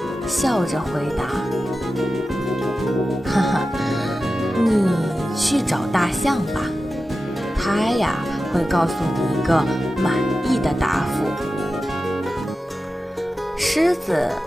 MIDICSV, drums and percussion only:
0, 0, Header, 1, 2, 480
1, 0, Start_track
1, 0, Key_signature, -5, "major"
1, 0, Tempo, 319881
1, 564, Time_signature, 6, 3, 24, 8
1, 18835, End_track
2, 0, Start_track
2, 0, Title_t, "Drums"
2, 88, Note_on_c, 9, 38, 40
2, 238, Note_off_c, 9, 38, 0
2, 330, Note_on_c, 9, 38, 47
2, 480, Note_off_c, 9, 38, 0
2, 567, Note_on_c, 9, 35, 76
2, 567, Note_on_c, 9, 38, 59
2, 717, Note_off_c, 9, 35, 0
2, 717, Note_off_c, 9, 38, 0
2, 808, Note_on_c, 9, 38, 45
2, 958, Note_off_c, 9, 38, 0
2, 1043, Note_on_c, 9, 38, 47
2, 1193, Note_off_c, 9, 38, 0
2, 1284, Note_on_c, 9, 35, 68
2, 1284, Note_on_c, 9, 38, 64
2, 1434, Note_off_c, 9, 35, 0
2, 1434, Note_off_c, 9, 38, 0
2, 1763, Note_on_c, 9, 38, 46
2, 1913, Note_off_c, 9, 38, 0
2, 1995, Note_on_c, 9, 35, 77
2, 1995, Note_on_c, 9, 38, 75
2, 2145, Note_off_c, 9, 35, 0
2, 2145, Note_off_c, 9, 38, 0
2, 2482, Note_on_c, 9, 38, 49
2, 2632, Note_off_c, 9, 38, 0
2, 2719, Note_on_c, 9, 35, 66
2, 2719, Note_on_c, 9, 38, 74
2, 2869, Note_off_c, 9, 35, 0
2, 2869, Note_off_c, 9, 38, 0
2, 2961, Note_on_c, 9, 38, 47
2, 3111, Note_off_c, 9, 38, 0
2, 3205, Note_on_c, 9, 38, 47
2, 3355, Note_off_c, 9, 38, 0
2, 3449, Note_on_c, 9, 35, 82
2, 3449, Note_on_c, 9, 38, 67
2, 3599, Note_off_c, 9, 35, 0
2, 3599, Note_off_c, 9, 38, 0
2, 3688, Note_on_c, 9, 38, 51
2, 3838, Note_off_c, 9, 38, 0
2, 3928, Note_on_c, 9, 38, 52
2, 4078, Note_off_c, 9, 38, 0
2, 4169, Note_on_c, 9, 35, 76
2, 4169, Note_on_c, 9, 38, 72
2, 4319, Note_off_c, 9, 35, 0
2, 4319, Note_off_c, 9, 38, 0
2, 4639, Note_on_c, 9, 38, 48
2, 4789, Note_off_c, 9, 38, 0
2, 4881, Note_on_c, 9, 35, 80
2, 4881, Note_on_c, 9, 38, 72
2, 4881, Note_on_c, 9, 49, 30
2, 5031, Note_off_c, 9, 35, 0
2, 5031, Note_off_c, 9, 38, 0
2, 5031, Note_off_c, 9, 49, 0
2, 5369, Note_on_c, 9, 38, 51
2, 5519, Note_off_c, 9, 38, 0
2, 5598, Note_on_c, 9, 35, 77
2, 5598, Note_on_c, 9, 38, 77
2, 5748, Note_off_c, 9, 35, 0
2, 5748, Note_off_c, 9, 38, 0
2, 5842, Note_on_c, 9, 38, 51
2, 5992, Note_off_c, 9, 38, 0
2, 6091, Note_on_c, 9, 38, 47
2, 6241, Note_off_c, 9, 38, 0
2, 6325, Note_on_c, 9, 35, 81
2, 6325, Note_on_c, 9, 38, 70
2, 6475, Note_off_c, 9, 35, 0
2, 6475, Note_off_c, 9, 38, 0
2, 6570, Note_on_c, 9, 38, 51
2, 6720, Note_off_c, 9, 38, 0
2, 6813, Note_on_c, 9, 38, 46
2, 6963, Note_off_c, 9, 38, 0
2, 7057, Note_on_c, 9, 35, 62
2, 7057, Note_on_c, 9, 38, 62
2, 7207, Note_off_c, 9, 35, 0
2, 7207, Note_off_c, 9, 38, 0
2, 7538, Note_on_c, 9, 38, 39
2, 7688, Note_off_c, 9, 38, 0
2, 7767, Note_on_c, 9, 35, 73
2, 7767, Note_on_c, 9, 38, 72
2, 7917, Note_off_c, 9, 35, 0
2, 7917, Note_off_c, 9, 38, 0
2, 8251, Note_on_c, 9, 38, 42
2, 8401, Note_off_c, 9, 38, 0
2, 8490, Note_on_c, 9, 35, 72
2, 8490, Note_on_c, 9, 38, 65
2, 8641, Note_off_c, 9, 35, 0
2, 8641, Note_off_c, 9, 38, 0
2, 8721, Note_on_c, 9, 38, 44
2, 8871, Note_off_c, 9, 38, 0
2, 8966, Note_on_c, 9, 38, 46
2, 9116, Note_off_c, 9, 38, 0
2, 9208, Note_on_c, 9, 35, 75
2, 9208, Note_on_c, 9, 38, 58
2, 9358, Note_off_c, 9, 35, 0
2, 9358, Note_off_c, 9, 38, 0
2, 9927, Note_on_c, 9, 35, 66
2, 9927, Note_on_c, 9, 38, 63
2, 10077, Note_off_c, 9, 35, 0
2, 10077, Note_off_c, 9, 38, 0
2, 10656, Note_on_c, 9, 35, 74
2, 10656, Note_on_c, 9, 38, 68
2, 10656, Note_on_c, 9, 49, 41
2, 10806, Note_off_c, 9, 35, 0
2, 10806, Note_off_c, 9, 38, 0
2, 10806, Note_off_c, 9, 49, 0
2, 11123, Note_on_c, 9, 38, 44
2, 11273, Note_off_c, 9, 38, 0
2, 11367, Note_on_c, 9, 35, 67
2, 11367, Note_on_c, 9, 38, 59
2, 11517, Note_off_c, 9, 35, 0
2, 11517, Note_off_c, 9, 38, 0
2, 11618, Note_on_c, 9, 38, 50
2, 11768, Note_off_c, 9, 38, 0
2, 11848, Note_on_c, 9, 38, 49
2, 11998, Note_off_c, 9, 38, 0
2, 12093, Note_on_c, 9, 35, 82
2, 12093, Note_on_c, 9, 38, 70
2, 12243, Note_off_c, 9, 35, 0
2, 12243, Note_off_c, 9, 38, 0
2, 12328, Note_on_c, 9, 38, 44
2, 12478, Note_off_c, 9, 38, 0
2, 12569, Note_on_c, 9, 38, 50
2, 12719, Note_off_c, 9, 38, 0
2, 12807, Note_on_c, 9, 35, 72
2, 12807, Note_on_c, 9, 38, 66
2, 12957, Note_off_c, 9, 35, 0
2, 12957, Note_off_c, 9, 38, 0
2, 13293, Note_on_c, 9, 38, 47
2, 13443, Note_off_c, 9, 38, 0
2, 13527, Note_on_c, 9, 35, 79
2, 13527, Note_on_c, 9, 38, 74
2, 13677, Note_off_c, 9, 35, 0
2, 13677, Note_off_c, 9, 38, 0
2, 14006, Note_on_c, 9, 38, 49
2, 14156, Note_off_c, 9, 38, 0
2, 14248, Note_on_c, 9, 35, 71
2, 14248, Note_on_c, 9, 38, 69
2, 14398, Note_off_c, 9, 35, 0
2, 14398, Note_off_c, 9, 38, 0
2, 14491, Note_on_c, 9, 38, 50
2, 14642, Note_off_c, 9, 38, 0
2, 14732, Note_on_c, 9, 38, 46
2, 14882, Note_off_c, 9, 38, 0
2, 14952, Note_on_c, 9, 35, 73
2, 14952, Note_on_c, 9, 38, 69
2, 15102, Note_off_c, 9, 35, 0
2, 15102, Note_off_c, 9, 38, 0
2, 15198, Note_on_c, 9, 38, 51
2, 15348, Note_off_c, 9, 38, 0
2, 15437, Note_on_c, 9, 38, 48
2, 15587, Note_off_c, 9, 38, 0
2, 15673, Note_on_c, 9, 35, 73
2, 15673, Note_on_c, 9, 38, 75
2, 15823, Note_off_c, 9, 35, 0
2, 15823, Note_off_c, 9, 38, 0
2, 16162, Note_on_c, 9, 38, 43
2, 16312, Note_off_c, 9, 38, 0
2, 16396, Note_on_c, 9, 35, 84
2, 16396, Note_on_c, 9, 38, 63
2, 16396, Note_on_c, 9, 49, 29
2, 16546, Note_off_c, 9, 35, 0
2, 16546, Note_off_c, 9, 38, 0
2, 16546, Note_off_c, 9, 49, 0
2, 16868, Note_on_c, 9, 38, 45
2, 17018, Note_off_c, 9, 38, 0
2, 17107, Note_on_c, 9, 35, 66
2, 17107, Note_on_c, 9, 38, 74
2, 17257, Note_off_c, 9, 35, 0
2, 17257, Note_off_c, 9, 38, 0
2, 17355, Note_on_c, 9, 38, 48
2, 17505, Note_off_c, 9, 38, 0
2, 17596, Note_on_c, 9, 38, 45
2, 17746, Note_off_c, 9, 38, 0
2, 17837, Note_on_c, 9, 35, 74
2, 17837, Note_on_c, 9, 38, 62
2, 17987, Note_off_c, 9, 35, 0
2, 17987, Note_off_c, 9, 38, 0
2, 18082, Note_on_c, 9, 38, 43
2, 18232, Note_off_c, 9, 38, 0
2, 18330, Note_on_c, 9, 38, 47
2, 18480, Note_off_c, 9, 38, 0
2, 18558, Note_on_c, 9, 35, 71
2, 18558, Note_on_c, 9, 38, 63
2, 18708, Note_off_c, 9, 35, 0
2, 18708, Note_off_c, 9, 38, 0
2, 18835, End_track
0, 0, End_of_file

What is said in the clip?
笑着回答：“哈哈，你去找大象吧。”他呀会告诉你一个满意的答复。狮子